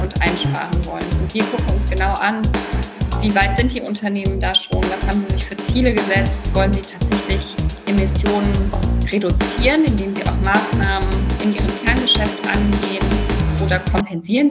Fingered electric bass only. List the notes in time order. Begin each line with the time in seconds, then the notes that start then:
0.26 muted fingered electric bass stroke
0.45 C#3
0.73 C#2
1.01 muted fingered electric bass stroke
1.12 D#2
1.69 B1
2.44 B1
2.73 B1
3.01 A#1
3.12 A#1
3.41 A#1
3.58 A#1
4.26 A#1
4.73 G#1
5.02 G#1
5.30 A#1
5.69 A#1
6.16 A#2
6.45 F#1
6.55 B1
7.01 A#1
7.30 C#2
7.58 D#2
7.97 C#2
8.44 B1
8.55 F#1
8.73 F1
8.83 A#1
9.30 G#1
9.58 G#1
9.87 A#1
10.26 A#1
10.73 A#2
11.01 F#1
11.13 B1
11.59 A#1
11.87 B1
12.16 C#2
12.55 B1
13.02 A#1
13.12 G#1
13.31 A#1
13.40 D#2
13.98 muted fingered electric bass stroke